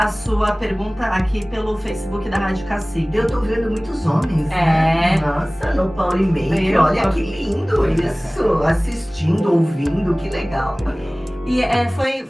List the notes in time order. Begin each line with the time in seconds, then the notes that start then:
Already playing: G1 G3 D4 F4 A4 A#4 F5 G5 A5
0.02 closed hi-hat
0.26 G1, kick
0.47 cross-stick, closed hi-hat
1.20 G1, kick
1.42 closed hi-hat
1.88 G3 D4 F4 A4 C5, closed hi-hat
2.35 G1 G3 D4 F4 A4 C5, cross-stick, closed hi-hat
2.81 closed hi-hat
3.29 G1 G3 D4 F4 A4 C5, kick, closed hi-hat
3.77 closed hi-hat
4.01 A#2
4.22 G1, cross-stick, closed hi-hat
5.17 closed hi-hat
5.63 G1 G3 D4 F4 A4 C5, kick, closed hi-hat
6.10 G3 D4 F4 A4 A#4, cross-stick, closed hi-hat
6.57 closed hi-hat
7.04 G1 G3 D4 F4 A4 C5, kick, closed hi-hat
7.51 G2, closed hi-hat
7.76 F1, kick
7.97 cross-stick, closed hi-hat
8.70 G1, kick
8.92 closed hi-hat
9.17 G2
9.38 G3 D4 F4 A4 C5, closed hi-hat
9.85 G1 E5, cross-stick, closed hi-hat
10.12 D5
10.32 C5, closed hi-hat
10.58 A#4
10.79 F#1 F#3 C#4 E4 G#4 A#4 E5 F#5 C#6, kick, closed hi-hat
11.27 closed hi-hat
11.73 F#2, cross-stick, closed hi-hat